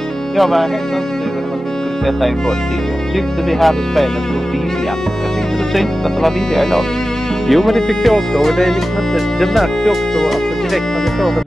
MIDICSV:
0, 0, Header, 1, 6, 480
1, 0, Start_track
1, 0, Tempo, 762389
1, 1262, Time_signature, 4, 2, 24, 8
1, 3178, Tempo, 753769
1, 7243, End_track
2, 0, Start_track
2, 0, Title_t, "Cello"
2, 0, Program_c, 0, 42
2, 0, Note_on_c, 0, 63, 69
2, 65, Note_on_c, 0, 61, 68
2, 74, Note_off_c, 0, 63, 0
2, 1026, Note_off_c, 0, 61, 0
2, 1036, Note_on_c, 0, 61, 63
2, 1484, Note_off_c, 0, 61, 0
2, 1509, Note_on_c, 0, 65, 66
2, 1751, Note_on_c, 0, 63, 58
2, 1761, Note_off_c, 0, 65, 0
2, 1994, Note_on_c, 0, 61, 65
2, 2003, Note_off_c, 0, 63, 0
2, 2232, Note_on_c, 0, 59, 79
2, 2242, Note_off_c, 0, 61, 0
2, 2942, Note_off_c, 0, 59, 0
2, 2945, Note_on_c, 0, 66, 72
2, 2989, Note_on_c, 0, 65, 65
2, 2998, Note_off_c, 0, 66, 0
2, 3032, Note_on_c, 0, 66, 74
2, 3042, Note_off_c, 0, 65, 0
2, 3433, Note_on_c, 0, 63, 76
2, 3442, Note_off_c, 0, 66, 0
2, 3672, Note_on_c, 0, 61, 69
2, 3681, Note_off_c, 0, 63, 0
2, 3915, Note_on_c, 0, 59, 89
2, 3924, Note_off_c, 0, 61, 0
2, 4867, Note_off_c, 0, 59, 0
2, 4869, Note_on_c, 0, 68, 93
2, 5351, Note_on_c, 0, 65, 81
2, 5361, Note_off_c, 0, 68, 0
2, 5584, Note_on_c, 0, 62, 83
2, 5594, Note_off_c, 0, 65, 0
2, 6066, Note_on_c, 0, 68, 99
2, 6075, Note_off_c, 0, 62, 0
2, 6791, Note_on_c, 0, 62, 92
2, 6801, Note_off_c, 0, 68, 0
2, 7243, Note_off_c, 0, 62, 0
2, 7243, End_track
3, 0, Start_track
3, 0, Title_t, "Felt piano"
3, 0, Program_c, 1, 0
3, 0, Control_c, 1, 64, 127
3, 0, Note_on_c, 1, 37, 51
3, 0, Note_on_c, 1, 49, 50
3, 0, Note_on_c, 1, 53, 53
3, 0, Note_on_c, 1, 59, 46
3, 0, Note_on_c, 1, 61, 48
3, 0, Note_on_c, 1, 68, 59
3, 268, Note_off_c, 1, 61, 0
3, 269, Note_off_c, 1, 53, 0
3, 269, Note_off_c, 1, 59, 0
3, 269, Note_off_c, 1, 68, 0
3, 300, Note_on_c, 1, 53, 51
3, 300, Note_on_c, 1, 59, 51
3, 300, Note_on_c, 1, 68, 58
3, 303, Note_on_c, 1, 61, 47
3, 749, Note_off_c, 1, 53, 0
3, 749, Note_off_c, 1, 59, 0
3, 749, Note_off_c, 1, 68, 0
3, 751, Note_off_c, 1, 61, 0
3, 786, Note_on_c, 1, 59, 61
3, 790, Note_on_c, 1, 53, 61
3, 791, Note_on_c, 1, 61, 52
3, 791, Note_on_c, 1, 68, 68
3, 1233, Note_off_c, 1, 59, 0
3, 1234, Note_off_c, 1, 53, 0
3, 1235, Note_off_c, 1, 61, 0
3, 1235, Note_off_c, 1, 68, 0
3, 1240, Note_off_c, 1, 49, 0
3, 1241, Note_off_c, 1, 37, 0
3, 1267, Note_on_c, 1, 53, 72
3, 1267, Note_on_c, 1, 61, 66
3, 1268, Note_on_c, 1, 49, 49
3, 1270, Control_c, 1, 64, 0
3, 1270, Note_on_c, 1, 37, 47
3, 1270, Note_on_c, 1, 59, 67
3, 1273, Note_on_c, 1, 68, 79
3, 1370, Control_c, 1, 64, 127
3, 1712, Note_off_c, 1, 61, 0
3, 1713, Note_off_c, 1, 53, 0
3, 1714, Note_off_c, 1, 59, 0
3, 1715, Note_off_c, 1, 68, 0
3, 1744, Note_on_c, 1, 53, 49
3, 1744, Note_on_c, 1, 59, 47
3, 1746, Note_on_c, 1, 61, 46
3, 1746, Note_on_c, 1, 68, 59
3, 2191, Note_off_c, 1, 53, 0
3, 2191, Note_off_c, 1, 59, 0
3, 2192, Note_off_c, 1, 61, 0
3, 2192, Note_off_c, 1, 68, 0
3, 2231, Note_on_c, 1, 53, 57
3, 2233, Note_on_c, 1, 59, 48
3, 2233, Note_on_c, 1, 61, 48
3, 2235, Note_on_c, 1, 68, 55
3, 2673, Note_off_c, 1, 53, 0
3, 2674, Note_off_c, 1, 59, 0
3, 2674, Note_off_c, 1, 61, 0
3, 2675, Note_off_c, 1, 68, 0
3, 2704, Note_on_c, 1, 53, 56
3, 2707, Note_on_c, 1, 59, 57
3, 2709, Note_on_c, 1, 68, 64
3, 2710, Note_on_c, 1, 61, 54
3, 3148, Note_off_c, 1, 53, 0
3, 3149, Note_off_c, 1, 59, 0
3, 3150, Note_off_c, 1, 68, 0
3, 3151, Note_off_c, 1, 61, 0
3, 3156, Note_off_c, 1, 49, 0
3, 3157, Note_off_c, 1, 37, 0
3, 3187, Control_c, 1, 64, 0
3, 3187, Note_on_c, 1, 63, 74
3, 3188, Note_on_c, 1, 68, 88
3, 3189, Note_on_c, 1, 44, 48
3, 3189, Note_on_c, 1, 54, 73
3, 3189, Note_on_c, 1, 59, 70
3, 3190, Note_on_c, 1, 32, 51
3, 3284, Control_c, 1, 64, 127
3, 3632, Note_off_c, 1, 63, 0
3, 3633, Note_off_c, 1, 54, 0
3, 3633, Note_off_c, 1, 59, 0
3, 3633, Note_off_c, 1, 68, 0
3, 3659, Note_on_c, 1, 54, 60
3, 3659, Note_on_c, 1, 59, 53
3, 3660, Note_on_c, 1, 63, 50
3, 3663, Note_on_c, 1, 68, 59
3, 4107, Note_off_c, 1, 54, 0
3, 4108, Note_off_c, 1, 59, 0
3, 4108, Note_off_c, 1, 63, 0
3, 4109, Note_off_c, 1, 68, 0
3, 4137, Note_on_c, 1, 63, 53
3, 4138, Note_on_c, 1, 54, 56
3, 4139, Note_on_c, 1, 59, 54
3, 4142, Note_on_c, 1, 68, 60
3, 4586, Note_off_c, 1, 54, 0
3, 4586, Note_off_c, 1, 63, 0
3, 4587, Note_off_c, 1, 59, 0
3, 4588, Note_off_c, 1, 68, 0
3, 4612, Note_on_c, 1, 54, 74
3, 4615, Note_on_c, 1, 59, 65
3, 4615, Note_on_c, 1, 68, 79
3, 4616, Note_on_c, 1, 63, 65
3, 5063, Note_off_c, 1, 54, 0
3, 5064, Note_off_c, 1, 59, 0
3, 5064, Note_off_c, 1, 68, 0
3, 5065, Note_off_c, 1, 63, 0
3, 5079, Note_off_c, 1, 32, 0
3, 5079, Note_off_c, 1, 44, 0
3, 5099, Note_on_c, 1, 34, 55
3, 5099, Note_on_c, 1, 53, 86
3, 5101, Note_on_c, 1, 46, 53
3, 5101, Note_on_c, 1, 68, 93
3, 5102, Note_on_c, 1, 58, 78
3, 5102, Note_on_c, 1, 62, 71
3, 5107, Control_c, 1, 64, 0
3, 5213, Control_c, 1, 64, 127
3, 5546, Note_off_c, 1, 53, 0
3, 5547, Note_off_c, 1, 68, 0
3, 5548, Note_off_c, 1, 58, 0
3, 5548, Note_off_c, 1, 62, 0
3, 5574, Note_on_c, 1, 53, 59
3, 5578, Note_on_c, 1, 62, 51
3, 5578, Note_on_c, 1, 68, 61
3, 5579, Note_on_c, 1, 58, 58
3, 6024, Note_off_c, 1, 53, 0
3, 6025, Note_off_c, 1, 68, 0
3, 6026, Note_off_c, 1, 58, 0
3, 6026, Note_off_c, 1, 62, 0
3, 6054, Note_on_c, 1, 53, 61
3, 6054, Note_on_c, 1, 68, 69
3, 6056, Note_on_c, 1, 58, 54
3, 6056, Note_on_c, 1, 62, 56
3, 6502, Note_off_c, 1, 53, 0
3, 6503, Note_off_c, 1, 62, 0
3, 6503, Note_off_c, 1, 68, 0
3, 6504, Note_off_c, 1, 58, 0
3, 6528, Note_on_c, 1, 53, 62
3, 6529, Note_on_c, 1, 58, 56
3, 6532, Note_on_c, 1, 62, 59
3, 6533, Note_on_c, 1, 68, 71
3, 6980, Note_off_c, 1, 53, 0
3, 6980, Note_off_c, 1, 58, 0
3, 6981, Note_off_c, 1, 62, 0
3, 6982, Note_off_c, 1, 68, 0
3, 6991, Note_off_c, 1, 34, 0
3, 6991, Note_off_c, 1, 46, 0
3, 7011, Note_on_c, 1, 53, 82
3, 7011, Note_on_c, 1, 62, 82
3, 7012, Note_on_c, 1, 34, 62
3, 7013, Note_on_c, 1, 58, 80
3, 7013, Note_on_c, 1, 70, 97
3, 7014, Note_on_c, 1, 46, 55
3, 7243, Note_off_c, 1, 34, 0
3, 7243, Note_off_c, 1, 46, 0
3, 7243, Note_off_c, 1, 53, 0
3, 7243, Note_off_c, 1, 58, 0
3, 7243, Note_off_c, 1, 62, 0
3, 7243, Note_off_c, 1, 70, 0
3, 7243, End_track
4, 0, Start_track
4, 0, Title_t, "French horn"
4, 0, Program_c, 2, 60
4, 1266, Note_on_c, 2, 53, 64
4, 3175, Note_on_c, 2, 54, 75
4, 3185, Note_off_c, 2, 53, 0
4, 4447, Note_off_c, 2, 54, 0
4, 4615, Note_on_c, 2, 56, 75
4, 5101, Note_on_c, 2, 53, 76
4, 5111, Note_off_c, 2, 56, 0
4, 7243, Note_off_c, 2, 53, 0
4, 7243, End_track
5, 0, Start_track
5, 0, Title_t, "Fretless electric bass"
5, 0, Program_c, 3, 35
5, 1265, Note_on_c, 3, 37, 60
5, 3154, Note_off_c, 3, 37, 0
5, 3183, Note_on_c, 3, 32, 64
5, 5076, Note_off_c, 3, 32, 0
5, 5097, Note_on_c, 3, 34, 70
5, 6990, Note_off_c, 3, 34, 0
5, 7012, Note_on_c, 3, 34, 72
5, 7243, Note_off_c, 3, 34, 0
5, 7243, End_track
6, 0, Start_track
6, 0, Title_t, "Drums"
6, 5097, Note_on_c, 9, 36, 78
6, 5098, Note_on_c, 9, 42, 53
6, 5161, Note_off_c, 9, 36, 0
6, 5162, Note_off_c, 9, 42, 0
6, 5337, Note_on_c, 9, 42, 42
6, 5401, Note_off_c, 9, 42, 0
6, 5575, Note_on_c, 9, 42, 55
6, 5583, Note_on_c, 9, 37, 76
6, 5639, Note_off_c, 9, 42, 0
6, 5647, Note_off_c, 9, 37, 0
6, 5814, Note_on_c, 9, 42, 41
6, 5878, Note_off_c, 9, 42, 0
6, 6055, Note_on_c, 9, 36, 63
6, 6056, Note_on_c, 9, 42, 61
6, 6119, Note_off_c, 9, 36, 0
6, 6119, Note_off_c, 9, 42, 0
6, 6296, Note_on_c, 9, 42, 44
6, 6360, Note_off_c, 9, 42, 0
6, 6531, Note_on_c, 9, 42, 60
6, 6539, Note_on_c, 9, 37, 86
6, 6595, Note_off_c, 9, 42, 0
6, 6603, Note_off_c, 9, 37, 0
6, 6773, Note_on_c, 9, 42, 47
6, 6837, Note_off_c, 9, 42, 0
6, 7012, Note_on_c, 9, 36, 79
6, 7013, Note_on_c, 9, 42, 57
6, 7076, Note_off_c, 9, 36, 0
6, 7076, Note_off_c, 9, 42, 0
6, 7243, End_track
0, 0, End_of_file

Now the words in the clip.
Jag var helt övertygad om att vi skulle sätta en boll till. Jag tyckte vi hade spelet och viljan. Jag tyckte det syntes att det var vilja i laget. Jo, men det tyckte jag också. Och det är liksom inte, det märks ju också, alltså direkt när vi får ett